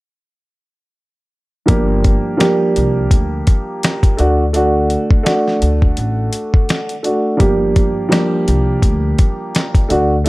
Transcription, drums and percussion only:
0, 0, Header, 1, 2, 480
1, 0, Start_track
1, 0, Key_signature, -2, "minor"
1, 0, Tempo, 714286
1, 1134, Time_signature, 4, 2, 24, 8
1, 6908, End_track
2, 0, Start_track
2, 0, Title_t, "Drums"
2, 1131, Note_on_c, 9, 42, 81
2, 1133, Note_on_c, 9, 36, 102
2, 1198, Note_off_c, 9, 42, 0
2, 1200, Note_off_c, 9, 36, 0
2, 1373, Note_on_c, 9, 42, 63
2, 1375, Note_on_c, 9, 36, 97
2, 1441, Note_off_c, 9, 42, 0
2, 1442, Note_off_c, 9, 36, 0
2, 1615, Note_on_c, 9, 42, 80
2, 1618, Note_on_c, 9, 38, 104
2, 1619, Note_on_c, 9, 40, 86
2, 1682, Note_off_c, 9, 42, 0
2, 1685, Note_off_c, 9, 38, 0
2, 1686, Note_off_c, 9, 40, 0
2, 1856, Note_on_c, 9, 42, 81
2, 1923, Note_off_c, 9, 42, 0
2, 2089, Note_on_c, 9, 36, 92
2, 2091, Note_on_c, 9, 42, 91
2, 2157, Note_off_c, 9, 36, 0
2, 2159, Note_off_c, 9, 42, 0
2, 2331, Note_on_c, 9, 42, 96
2, 2335, Note_on_c, 9, 36, 92
2, 2398, Note_off_c, 9, 42, 0
2, 2402, Note_off_c, 9, 36, 0
2, 2576, Note_on_c, 9, 42, 92
2, 2584, Note_on_c, 9, 38, 108
2, 2585, Note_on_c, 9, 40, 89
2, 2643, Note_off_c, 9, 42, 0
2, 2651, Note_off_c, 9, 38, 0
2, 2652, Note_off_c, 9, 40, 0
2, 2708, Note_on_c, 9, 36, 96
2, 2711, Note_on_c, 9, 42, 60
2, 2776, Note_off_c, 9, 36, 0
2, 2779, Note_off_c, 9, 42, 0
2, 2813, Note_on_c, 9, 42, 70
2, 2880, Note_off_c, 9, 42, 0
2, 3051, Note_on_c, 9, 42, 79
2, 3119, Note_off_c, 9, 42, 0
2, 3293, Note_on_c, 9, 42, 61
2, 3360, Note_off_c, 9, 42, 0
2, 3431, Note_on_c, 9, 36, 93
2, 3498, Note_off_c, 9, 36, 0
2, 3536, Note_on_c, 9, 42, 80
2, 3538, Note_on_c, 9, 38, 103
2, 3539, Note_on_c, 9, 40, 81
2, 3603, Note_off_c, 9, 42, 0
2, 3605, Note_off_c, 9, 38, 0
2, 3607, Note_off_c, 9, 40, 0
2, 3680, Note_on_c, 9, 38, 37
2, 3747, Note_off_c, 9, 38, 0
2, 3776, Note_on_c, 9, 42, 81
2, 3843, Note_off_c, 9, 42, 0
2, 3912, Note_on_c, 9, 36, 87
2, 3979, Note_off_c, 9, 36, 0
2, 4011, Note_on_c, 9, 42, 94
2, 4078, Note_off_c, 9, 42, 0
2, 4251, Note_on_c, 9, 42, 93
2, 4318, Note_off_c, 9, 42, 0
2, 4393, Note_on_c, 9, 36, 86
2, 4460, Note_off_c, 9, 36, 0
2, 4496, Note_on_c, 9, 42, 94
2, 4504, Note_on_c, 9, 38, 110
2, 4505, Note_on_c, 9, 40, 86
2, 4563, Note_off_c, 9, 42, 0
2, 4571, Note_off_c, 9, 38, 0
2, 4572, Note_off_c, 9, 40, 0
2, 4632, Note_on_c, 9, 42, 61
2, 4699, Note_off_c, 9, 42, 0
2, 4733, Note_on_c, 9, 42, 72
2, 4800, Note_off_c, 9, 42, 0
2, 4973, Note_on_c, 9, 42, 83
2, 4974, Note_on_c, 9, 36, 101
2, 5040, Note_off_c, 9, 42, 0
2, 5041, Note_off_c, 9, 36, 0
2, 5214, Note_on_c, 9, 42, 65
2, 5216, Note_on_c, 9, 36, 98
2, 5282, Note_off_c, 9, 42, 0
2, 5283, Note_off_c, 9, 36, 0
2, 5456, Note_on_c, 9, 42, 80
2, 5459, Note_on_c, 9, 38, 103
2, 5460, Note_on_c, 9, 40, 85
2, 5524, Note_off_c, 9, 42, 0
2, 5526, Note_off_c, 9, 38, 0
2, 5527, Note_off_c, 9, 40, 0
2, 5697, Note_on_c, 9, 42, 82
2, 5764, Note_off_c, 9, 42, 0
2, 5930, Note_on_c, 9, 36, 92
2, 5932, Note_on_c, 9, 42, 90
2, 5997, Note_off_c, 9, 36, 0
2, 6000, Note_off_c, 9, 42, 0
2, 6173, Note_on_c, 9, 42, 95
2, 6175, Note_on_c, 9, 36, 96
2, 6240, Note_off_c, 9, 42, 0
2, 6242, Note_off_c, 9, 36, 0
2, 6416, Note_on_c, 9, 42, 93
2, 6424, Note_on_c, 9, 38, 108
2, 6425, Note_on_c, 9, 40, 84
2, 6483, Note_off_c, 9, 42, 0
2, 6491, Note_off_c, 9, 38, 0
2, 6493, Note_off_c, 9, 40, 0
2, 6549, Note_on_c, 9, 36, 98
2, 6552, Note_on_c, 9, 42, 59
2, 6616, Note_off_c, 9, 36, 0
2, 6619, Note_off_c, 9, 42, 0
2, 6654, Note_on_c, 9, 42, 71
2, 6721, Note_off_c, 9, 42, 0
2, 6908, End_track
0, 0, End_of_file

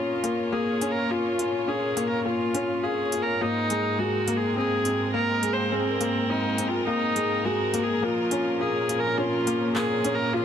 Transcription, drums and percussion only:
0, 0, Header, 1, 2, 480
1, 0, Start_track
1, 0, Key_signature, -5, "minor"
1, 0, Tempo, 576923
1, 917, Time_signature, 4, 2, 24, 8
1, 8694, End_track
2, 0, Start_track
2, 0, Title_t, "Drums"
2, 198, Note_on_c, 9, 42, 50
2, 281, Note_off_c, 9, 42, 0
2, 677, Note_on_c, 9, 42, 53
2, 761, Note_off_c, 9, 42, 0
2, 1158, Note_on_c, 9, 42, 55
2, 1241, Note_off_c, 9, 42, 0
2, 1638, Note_on_c, 9, 42, 59
2, 1721, Note_off_c, 9, 42, 0
2, 2118, Note_on_c, 9, 42, 56
2, 2201, Note_off_c, 9, 42, 0
2, 2598, Note_on_c, 9, 42, 58
2, 2681, Note_off_c, 9, 42, 0
2, 3079, Note_on_c, 9, 42, 58
2, 3163, Note_off_c, 9, 42, 0
2, 3558, Note_on_c, 9, 42, 64
2, 3641, Note_off_c, 9, 42, 0
2, 4036, Note_on_c, 9, 42, 59
2, 4120, Note_off_c, 9, 42, 0
2, 4517, Note_on_c, 9, 42, 56
2, 4600, Note_off_c, 9, 42, 0
2, 4997, Note_on_c, 9, 42, 58
2, 5081, Note_off_c, 9, 42, 0
2, 5477, Note_on_c, 9, 42, 60
2, 5561, Note_off_c, 9, 42, 0
2, 5957, Note_on_c, 9, 42, 59
2, 6040, Note_off_c, 9, 42, 0
2, 6437, Note_on_c, 9, 42, 61
2, 6520, Note_off_c, 9, 42, 0
2, 6916, Note_on_c, 9, 42, 57
2, 6999, Note_off_c, 9, 42, 0
2, 7399, Note_on_c, 9, 42, 62
2, 7482, Note_off_c, 9, 42, 0
2, 7880, Note_on_c, 9, 42, 56
2, 7963, Note_off_c, 9, 42, 0
2, 8118, Note_on_c, 9, 39, 64
2, 8201, Note_off_c, 9, 39, 0
2, 8357, Note_on_c, 9, 42, 57
2, 8440, Note_off_c, 9, 42, 0
2, 8694, End_track
0, 0, End_of_file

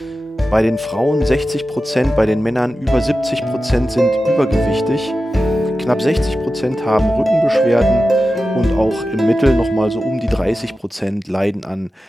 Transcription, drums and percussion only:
0, 0, Header, 1, 2, 480
1, 0, Start_track
1, 0, Tempo, 824176
1, 228, Time_signature, 4, 2, 24, 8
1, 6270, End_track
2, 0, Start_track
2, 0, Title_t, "Drums"
2, 228, Note_on_c, 9, 36, 69
2, 287, Note_off_c, 9, 36, 0
2, 710, Note_on_c, 9, 36, 56
2, 768, Note_off_c, 9, 36, 0
2, 1191, Note_on_c, 9, 36, 67
2, 1250, Note_off_c, 9, 36, 0
2, 1672, Note_on_c, 9, 36, 70
2, 1730, Note_off_c, 9, 36, 0
2, 2153, Note_on_c, 9, 36, 76
2, 2211, Note_off_c, 9, 36, 0
2, 2632, Note_on_c, 9, 36, 65
2, 2691, Note_off_c, 9, 36, 0
2, 3113, Note_on_c, 9, 36, 75
2, 3171, Note_off_c, 9, 36, 0
2, 3592, Note_on_c, 9, 36, 74
2, 3650, Note_off_c, 9, 36, 0
2, 4071, Note_on_c, 9, 36, 64
2, 4129, Note_off_c, 9, 36, 0
2, 4550, Note_on_c, 9, 36, 60
2, 4609, Note_off_c, 9, 36, 0
2, 5029, Note_on_c, 9, 36, 72
2, 5088, Note_off_c, 9, 36, 0
2, 5508, Note_on_c, 9, 36, 74
2, 5566, Note_off_c, 9, 36, 0
2, 5987, Note_on_c, 9, 36, 65
2, 6045, Note_off_c, 9, 36, 0
2, 6270, End_track
0, 0, End_of_file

